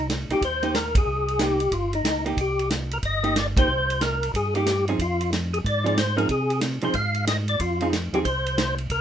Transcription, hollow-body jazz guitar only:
0.31 0.41 A#3 soft
0.31 0.41 D#4 medium
0.31 0.41 G4 medium
0.63 0.73 A#3 medium
0.63 0.73 D#4 medium
0.63 0.74 G4 medium
1.41 1.59 A#3 medium
1.41 1.59 D#4 medium
1.41 1.59 G4 medium
2.26 2.36 A#3 medium
2.26 2.37 D#4 medium
2.26 2.37 G4 medium
3.24 3.34 A#3 medium
3.24 3.35 D#4 medium
3.24 3.35 G4 medium
3.57 3.67 A#3 medium
3.57 3.68 D#4 medium
3.57 3.68 G4 medium
4.55 4.65 A#3 medium
4.55 4.66 D#4 medium
4.55 4.66 G4 medium
4.89 4.98 F3 medium
4.89 4.99 C4 medium
4.89 4.98 D#4 medium
4.89 4.99 G#4 medium
5.84 5.95 F3 medium
5.84 5.96 C4 medium
5.84 5.96 D#4 medium
5.84 5.96 G#4 medium
6.17 6.28 F3 medium
6.17 6.28 C4 medium
6.17 6.28 D#4 medium
6.17 6.28 G#4 medium
6.83 6.93 F3 medium
6.83 6.93 C4 medium
6.83 6.93 D#4 medium
6.83 6.94 G#4 medium
7.82 7.92 F3 medium
7.82 7.92 C4 medium
7.82 7.92 D#4 medium
7.82 7.92 G#4 medium
8.14 8.24 F3 medium
8.14 8.24 C4 medium
8.14 8.24 D#4 medium
8.14 8.25 G#4 medium

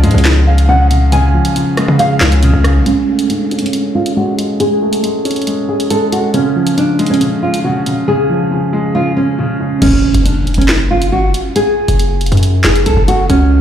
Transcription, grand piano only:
0.00 0.25 C#3 medium
0.00 0.69 F3 medium
0.00 1.12 G#3 loud
0.25 0.67 C#3 medium
0.69 0.89 C#3 medium
0.91 1.11 C#3 medium
1.12 1.54 C#3 medium
1.34 2.43 F3 medium
1.55 1.98 C#3 medium
1.77 2.84 G#3 medium
1.99 2.41 C#3 medium
2.43 2.63 C#3 medium
2.65 2.86 C#3 medium
2.86 3.29 G#3 medium
3.08 4.17 A3 medium
3.30 3.72 G#3 medium
3.52 4.60 C#4 medium
3.73 4.15 G#3 medium
4.16 4.36 G#3 medium
4.38 4.59 G#3 medium
4.61 5.02 G#3 medium
4.82 5.91 A3 medium
5.03 5.46 G#3 medium
5.25 6.34 C#4 medium
5.47 5.89 G#3 medium
5.90 6.11 G#3 medium
6.12 6.34 G#3 medium
6.34 7.19 C#3 medium
6.56 7.64 F3 medium
6.99 8.08 G#3 loud
7.21 7.63 C#3 medium
7.64 7.85 C#3 medium
7.86 8.06 C#3 medium
8.08 8.49 C#3 medium
8.30 9.38 F3 medium
8.51 8.93 C#3 medium
8.73 9.82 G#3 medium
8.95 9.37 C#3 medium
9.39 9.59 C#3 medium
9.60 9.82 C#3 medium

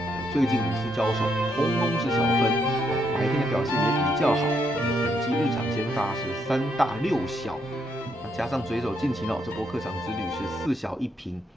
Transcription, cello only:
0.00 0.38 F2 medium
0.44 0.92 A2 medium
0.99 1.46 A2 medium
1.52 2.01 A#2 medium
2.07 2.55 A#2 medium
2.62 3.09 C3 medium
3.15 3.63 C3 medium
3.70 4.17 D3 medium
4.23 4.70 D3 medium
4.77 5.25 A#2 medium
5.32 5.81 A#2 medium
5.87 6.38 C3 medium
6.45 6.95 C3 medium
7.02 7.52 C3 medium
7.59 8.09 C3 medium
8.15 10.29 F2 soft
10.33 10.67 E2 medium

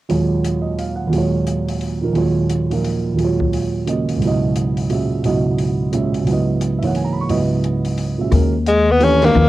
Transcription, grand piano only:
0.09 1.06 D#2 soft
0.09 1.08 A#2 soft
0.09 1.10 F#3 soft
0.09 1.12 G#3 soft
0.09 1.12 F4 soft
0.09 1.13 C#5 soft
0.62 0.85 D#5 soft
0.79 1.04 F5 soft
0.96 1.19 F#5 soft
1.07 2.12 D#2 soft
1.07 2.00 A#2 soft
1.12 2.14 F#3 soft
1.12 2.14 G#3 soft
1.16 2.16 F4 soft
1.16 2.17 C#5 medium
2.01 2.13 A#2 soft
2.01 2.15 F3 soft
2.01 2.16 D#4 soft
2.01 2.16 A#4 soft
2.13 3.12 D#2 soft
2.13 2.69 A#2 soft
2.13 3.16 F#3 soft
2.13 3.18 G#3 soft
2.13 3.19 F4 soft
2.18 3.20 C#5 medium
2.70 3.14 A#2 soft
2.70 3.18 F3 soft
2.70 3.19 D#4 soft
2.70 3.19 A#4 soft
3.14 4.19 D#2 soft
3.14 4.20 A#2 soft
3.18 4.20 F#3 soft
3.18 3.86 G#3 soft
3.22 4.23 F4 soft
3.22 4.24 C#5 soft
3.86 4.21 C#3 soft
3.86 4.21 G#3 soft
3.86 4.22 A#3 soft
3.86 4.22 F#4 soft
3.86 4.22 D#5 soft
4.16 5.22 C#2 soft
4.16 5.23 G#2 soft
4.21 5.24 B2 soft
4.21 5.23 F#3 soft
4.25 5.24 E4 soft
4.25 5.24 D#5 medium
4.89 5.24 A#2 soft
4.89 5.24 G#3 soft
4.89 5.25 C#4 soft
4.89 5.25 F#4 soft
4.89 5.25 E5 soft
5.24 6.21 C#2 soft
5.24 6.23 G#2 soft
5.24 6.27 B2 soft
5.24 6.25 F#3 soft
5.24 6.27 E4 soft
5.24 6.28 D#5 medium
5.92 6.26 A#2 soft
5.92 6.27 G#3 soft
5.92 6.27 C#4 soft
5.92 6.28 F#4 soft
5.92 6.28 E5 soft
6.22 7.27 C#2 soft
6.22 6.80 G#2 soft
6.27 7.28 F#3 soft
6.27 7.28 B3 soft
6.31 7.28 E4 soft
6.31 7.29 D#5 soft
6.79 7.28 G#2 soft
6.79 7.30 E3 soft
6.79 6.89 E5 soft
6.83 7.30 A#3 soft
6.83 7.30 D#4 soft
6.83 7.31 C#5 soft
6.83 6.99 F#5 soft
6.96 7.11 G#5 soft
7.04 7.18 A#5 soft
7.13 7.24 B5 soft
7.21 7.33 C#6 soft
7.29 8.32 C#2 soft
7.29 8.32 G#2 soft
7.29 8.32 F#3 soft
7.29 8.33 B3 soft
7.29 8.33 E4 soft
7.29 8.33 D#5 medium
8.18 8.32 A#2 soft
8.18 8.30 G#3 soft
8.18 8.30 C#4 soft
8.18 8.30 F#4 soft
8.18 8.33 E5 soft
8.31 8.51 D#3 soft
8.31 8.51 G#3 soft
8.31 8.51 C#4 soft
8.31 8.52 F#4 soft
8.31 8.52 A#4 medium
9.00 9.20 E3 medium
9.00 9.20 A3 soft
9.00 9.20 D4 soft
9.00 9.20 G4 soft
9.00 9.21 B4 medium
9.22 9.48 D#3 medium
9.22 9.48 G#3 soft
9.22 9.48 C#4 soft
9.22 9.48 F#4 medium
9.22 9.48 A#4 medium
9.35 9.48 F3 medium
9.35 9.48 A#3 medium
9.35 9.48 D#4 soft
9.35 9.48 G#4 medium
9.35 9.48 B4 medium

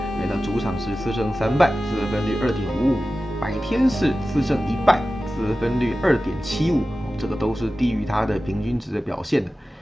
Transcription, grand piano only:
0.00 1.38 F2 medium
0.00 0.41 G#3 soft
0.00 0.16 C4 soft
0.00 1.36 D#5 medium
0.16 0.83 C4 soft
0.59 1.25 C3 soft
0.99 1.41 F4 soft
1.42 3.89 G#2 medium
1.42 2.64 F5 medium
1.82 2.50 C4 soft
2.25 2.92 G#4 soft
2.66 3.34 C4 soft
2.66 3.47 C5 medium
3.08 3.76 D#3 soft
3.49 3.92 D#4 medium
3.49 3.91 C#5 medium
3.92 6.46 G2 medium
3.92 5.18 D#5 medium
4.35 5.04 A#3 soft
4.78 5.21 A#4 medium
5.22 5.90 A#3 soft
5.22 6.47 A#4 medium
5.64 6.33 G3 soft
6.08 6.51 D#4 soft
6.52 8.77 G#2 soft
6.52 7.38 G#4 medium
6.96 7.64 C4 soft
7.39 8.08 G#4 soft
7.81 8.51 C4 soft
8.24 8.77 D#3 soft
8.68 8.77 D#4 soft

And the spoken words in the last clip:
哎，那主场是四胜三败，自得分率二点五五；白天是四胜一败，自得分率二点七五。哦，这个都是低于他的平均值的表现的。